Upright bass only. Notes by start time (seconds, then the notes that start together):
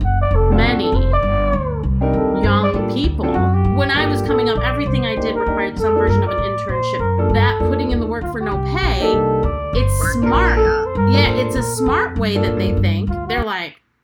0.01 F#1
0.31 F1
0.61 A1
0.80 muted upright bass stroke
0.92 F1
1.23 G1
1.53 D2
1.83 C2
2.13 D#2
2.43 G2
2.74 A2
3.04 D2
3.34 F#2
3.65 G2
3.83 muted upright bass stroke
3.94 G1
4.25 A1
4.55 A#1
4.86 C2
5.04 muted upright bass stroke
5.17 D2
5.35 muted upright bass stroke
5.46 D#2
5.76 F2
6.07 G2
6.26 muted upright bass stroke
6.38 A2
6.69 A#2
6.99 F#2
7.29 G2
7.48 muted upright bass stroke
7.60 F2
7.91 D#2
8.21 D2
8.51 C2
8.82 A#1
9.01 muted upright bass stroke
9.13 C2
9.43 D2
9.73 G1
10.03 A1
10.33 A#1
10.65 F2
10.95 G2
11.25 A2
11.56 A#2
11.86 F2
12.16 G2
12.46 A2
12.56 G2
12.67 F2
12.77 G2
13.07 D2
13.37 D#2